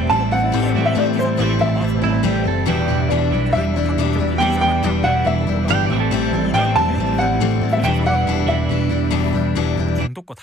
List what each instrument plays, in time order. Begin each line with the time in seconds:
Already playing: clean electric guitar A2 E3 G3 C4 E4, steel-string acoustic guitar C4, tonewheel organ G4 C5 E5 A5, grand piano G5
0.10 picked electric bass A1, steel-string acoustic guitar E3 G3 C4 E4, grand piano A5
0.31 steel-string acoustic guitar G3 C4 E4, grand piano F#5
0.52 picked electric bass A1, steel-string acoustic guitar A2 E3 G3 C4 E4
0.75 clean electric guitar A2 E3, picked electric bass A2, steel-string acoustic guitar G3 C4 E4
0.85 grand piano E5
0.95 steel-string acoustic guitar A2 E3 G3 C4 E4, picked electric bass A2, grand piano D5
1.17 steel-string acoustic guitar G3 C4 E4, grand piano C5
1.37 picked electric bass A1, steel-string acoustic guitar A2 E3 G3 C4 E4
1.59 picked electric bass A1, steel-string acoustic guitar G3 C4 E4, grand piano E5
1.81 picked electric bass A1, steel-string acoustic guitar E3 G3 C4 E4
2.01 picked electric bass A1, steel-string acoustic guitar G3 C4 E4, pedal steel guitar E4
2.23 picked electric bass A1, steel-string acoustic guitar A2 E3 G3 C4 E4, pedal steel guitar G4
2.44 picked electric bass F#1, steel-string acoustic guitar G3 C4 E4
2.48 pedal steel guitar A4
2.66 picked electric bass E1, steel-string acoustic guitar E2 B2 E3 G3 D4 E4, pedal steel guitar G4, tonewheel organ D5 B5
2.88 picked electric bass E1, steel-string acoustic guitar E3 G3 D4 E4
3.09 picked electric bass E1, steel-string acoustic guitar E2 B2 E3 G3 D4 E4, grand piano D5
3.32 picked electric bass B1, clean electric guitar E2 B2, steel-string acoustic guitar E3 G3 D4 E4
3.53 picked electric bass E1, steel-string acoustic guitar E3 G3 D4, grand piano E5
3.57 steel-string acoustic guitar E4
3.76 steel-string acoustic guitar E3 G3 D4 E4
3.96 picked electric bass E1, steel-string acoustic guitar E2 B2 E3 G3 D4 E4
4.18 picked electric bass E2, steel-string acoustic guitar E3 G3 D4 E4
4.38 picked electric bass E2, steel-string acoustic guitar E2 B2 E3 G3 D4, grand piano G5
4.42 steel-string acoustic guitar E4
4.61 steel-string acoustic guitar E3 G3 D4 E4, grand piano G5
4.83 picked electric bass E1, steel-string acoustic guitar E2 B2 E3 G3 D4 E4
5.03 picked electric bass E1, clean electric guitar B2, steel-string acoustic guitar E3 G3 D4 E4, grand piano F#5
5.07 clean electric guitar E2
5.25 picked electric bass E1, steel-string acoustic guitar E3 G3 D4 E4, grand piano E5
5.47 picked electric bass E1, steel-string acoustic guitar E3 G3 D4 E4
5.68 picked electric bass G1, steel-string acoustic guitar E2 B2 E3 G3 D4 E4, pedal steel guitar G5
5.86 picked electric bass A1, clean electric guitar A2, steel-string acoustic guitar E4, pedal steel guitar D5, tonewheel organ E5
5.90 clean electric guitar E3, steel-string acoustic guitar G3 C4, tonewheel organ C5 A5
6.00 pedal steel guitar A4
6.11 picked electric bass A1, steel-string acoustic guitar A2 E3 G3 C4 E4
6.15 pedal steel guitar A4
6.33 picked electric bass A1, steel-string acoustic guitar G3 C4 E4
6.54 picked electric bass A1, steel-string acoustic guitar A2 E3 G3 C4 E4, grand piano G5
6.76 picked electric bass E1, steel-string acoustic guitar G3 C4 E4, grand piano A5
6.97 picked electric bass A1, steel-string acoustic guitar E3 G3 C4
7.01 steel-string acoustic guitar E4
7.18 steel-string acoustic guitar G3 C4 E4, grand piano F#5
7.40 picked electric bass A1, steel-string acoustic guitar A2 E3 G3 C4 E4
7.61 picked electric bass A2, steel-string acoustic guitar G3 C4 E4
7.73 grand piano E5
7.83 picked electric bass E1, steel-string acoustic guitar E2 B2 E3 G3 D4 E4, tonewheel organ G4 D5 B5, grand piano G5
8.06 steel-string acoustic guitar E3 G3 D4 E4, grand piano F#5
8.26 picked electric bass E1, steel-string acoustic guitar E2 B2 E3 G3 D4 E4
8.47 picked electric bass E1, clean electric guitar E2 B2, steel-string acoustic guitar E3 G3 D4 E4, grand piano E5
8.69 picked electric bass E1, steel-string acoustic guitar E3 G3 D4 E4
8.89 picked electric bass E1, steel-string acoustic guitar E3 G3 D4 E4
9.10 picked electric bass E1, steel-string acoustic guitar E2 B2 E3 G3 D4 E4
9.33 picked electric bass E1, steel-string acoustic guitar E3 G3 D4 E4
9.55 picked electric bass E1, steel-string acoustic guitar E2 B2 E3 G3 D4 E4, tonewheel organ G4 D5 E5 B5
9.77 picked electric bass E1, steel-string acoustic guitar E3 G3 D4 E4
9.98 picked electric bass E1, steel-string acoustic guitar E3 G3 D4 E4